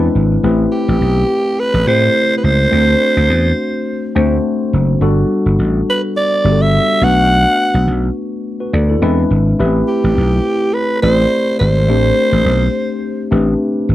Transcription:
Already playing: tine electric piano G#3 C4 D4 E4 B4
0.15 slap bass G#1
0.43 slap bass A1, tine electric piano A3 C4 E4 G4 B4
0.72 alto saxophone G4
0.88 slap bass A1
1.01 slap bass B1
1.59 alto saxophone B4
1.74 slap bass A1
1.87 slap bass A2, tine electric piano A3 C4 E4 G4 C5, alto saxophone C5
2.37 alto saxophone B4
2.44 slap bass C#2, alto saxophone C5
2.71 slap bass D2, tine electric piano A3 C4 D4 F#4 C5
3.17 slap bass D2
3.30 slap bass E2
4.15 slap bass D2, tine electric piano A3 C4 D4 F#4 C5
4.73 slap bass F#1
5.01 slap bass G1, tine electric piano G3 B3 D4 F#4 A4
5.46 slap bass G1
5.59 slap bass A1
5.89 alto saxophone B4
6.17 alto saxophone D5
6.44 slap bass G1, tine electric piano G3 B3 D4 F#4 G4
6.52 tine electric piano A4
6.62 alto saxophone E5
7.01 slap bass B1, tine electric piano A3 B3 D4 F#4 B4, alto saxophone F#5
7.74 slap bass B1
7.87 slap bass B1
8.60 tine electric piano F#4 B4
8.73 slap bass D2, tine electric piano A4 D5
8.89 tine electric piano E4 A4
9.02 slap bass E2, tine electric piano G#3 C4 D4 E4 B4
9.31 slap bass G#1
9.59 slap bass A1, tine electric piano A3 B3 E4 G4 B4
9.65 tine electric piano C4
9.88 alto saxophone G4
10.04 slap bass A1
10.17 slap bass B1
10.74 alto saxophone B4
11.02 slap bass A1, tine electric piano A3 C4 E4 G4 D5, alto saxophone C5
11.59 slap bass G#1, alto saxophone C5
11.89 slap bass A1, tine electric piano A3 C4 D4 G4 C5
12.32 slap bass A1
12.46 slap bass B1
13.31 slap bass A1, tine electric piano A3 C4 D4 G4 B4
13.89 slap bass G#1

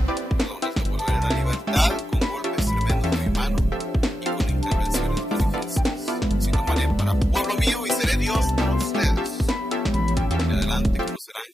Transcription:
Already playing: ambient pad D4 G4 B4 E5
0.08 synth stab C4 E4 G4 B4 D5
0.17 open hi-hat
0.31 kick
0.40 snare, closed hi-hat
0.62 synth stab C4 E4 G4 B4 E5, open hi-hat
0.76 kick, snare
0.85 detuned saw bass G1, closed hi-hat
0.99 flute A5, closed hi-hat
1.08 detuned saw bass C2, synth stab C4 E4 G4 B4 D5, kick, open hi-hat
1.22 closed hi-hat
1.30 synth stab C#4 F4 G4 A4 E5, snare, closed hi-hat
1.44 flute C6
1.53 ambient pad F3 C#5, snare, open hi-hat
1.67 synth stab C#4 F4 G4 A4 E5, high conga
1.76 detuned saw bass A1, flute A5, kick, closed hi-hat
1.90 synth stab C#4 F4 G4 A4 E5, flute A5
1.99 open hi-hat
2.13 kick
2.21 flute B5, snare, closed hi-hat
2.37 ambient pad C#5
2.44 synth stab C#4 F4 G4 A4 E5, open hi-hat
2.58 kick, snare, high conga
2.67 detuned saw bass A1, flute B5, closed hi-hat
2.81 closed hi-hat
2.90 synth stab C#4 F4 G4 A4 E5, flute G5, kick, open hi-hat
3.04 detuned saw bass E2, synth stab C#4 F4 G4 A4 E5, flute G5, closed hi-hat
3.12 snare, closed hi-hat
3.26 detuned saw bass D1, kick, high conga
3.35 ambient pad D4 C5, snare, open hi-hat
3.49 high conga
3.58 detuned saw bass D1, kick, closed hi-hat
3.72 synth stab C4 F4 G4 A4 E5
3.80 open hi-hat
3.95 ambient pad G4, kick
4.03 snare, closed hi-hat
4.19 ambient pad C5 E5
4.26 synth stab C4 F4 G4 A4 F5, open hi-hat
4.40 kick, snare
4.49 detuned saw bass C2, closed hi-hat
4.63 flute A5, closed hi-hat
4.71 detuned saw bass D1, synth stab C4 F4 G4 A4 E5, kick, open hi-hat
4.86 closed hi-hat
4.94 synth stab B3 E4 F4 A4 D5, snare, closed hi-hat
5.08 flute C6
5.17 ambient pad B3 A4 B4 E5, snare, open hi-hat
5.31 synth stab B3 E4 F4 A4 D5, high conga
5.39 detuned saw bass G1, ambient pad A4, flute A5, kick, closed hi-hat
5.54 synth stab B3 E4 F4 A4 D5, flute A5
5.62 open hi-hat
5.76 flute G5, kick
5.85 flute G5, snare, closed hi-hat
6.03 ambient pad D5
6.08 synth stab B3 E4 F4 A4 D5, open hi-hat
6.22 kick, snare, high conga
6.31 detuned saw bass G1, closed hi-hat
6.45 closed hi-hat
6.53 synth stab B3 E4 F4 A4 D5, flute A5, kick, open hi-hat
6.67 detuned saw bass D2, synth stab B3 E4 F4 A4 D5, closed hi-hat
6.76 snare, closed hi-hat
6.90 detuned saw bass F1, kick, high conga
6.99 detuned saw bass G2, snare, open hi-hat
7.13 detuned saw bass B1, high conga
7.21 detuned saw bass C2, ambient pad D4 G4 B4, kick, closed hi-hat
7.35 synth stab C4 E4 G4 B4 D5
7.44 open hi-hat
7.58 kick
7.67 snare, closed hi-hat
7.89 synth stab C4 E4 G4 B4 E5, open hi-hat
8.04 kick, snare
8.12 detuned saw bass G1, closed hi-hat
8.26 flute A5, closed hi-hat
8.35 detuned saw bass C2, synth stab C4 E4 G4 B4 D5, kick, open hi-hat
8.49 closed hi-hat
8.58 synth stab C#4 F4 G4 A4 E5, snare, closed hi-hat
8.72 flute C6
8.81 ambient pad F3 C#5, snare, open hi-hat
8.94 synth stab C#4 F4 G4 A4 E5, high conga
9.03 detuned saw bass A1, flute A5, kick, closed hi-hat
9.17 synth stab C#4 F4 G4 A4 E5, flute A5
9.26 open hi-hat
9.40 kick
9.49 flute B5, snare, closed hi-hat
9.65 ambient pad C#5
9.71 synth stab C#4 F4 G4 A4 E5, open hi-hat
9.85 kick, snare, high conga
9.94 detuned saw bass A1, flute B5, closed hi-hat
10.08 closed hi-hat
10.17 synth stab C#4 F4 G4 A4 E5, flute G5, kick, open hi-hat
10.31 detuned saw bass E2, synth stab C#4 F4 G4 A4 E5, flute G5, closed hi-hat
10.39 snare, closed hi-hat
10.53 detuned saw bass D1, kick, high conga
10.62 ambient pad D4 C5, snare, open hi-hat
10.76 high conga
10.83 detuned saw bass D1, ambient pad G4, kick, closed hi-hat
10.99 synth stab C4 F4 G4 A4 E5
11.08 open hi-hat

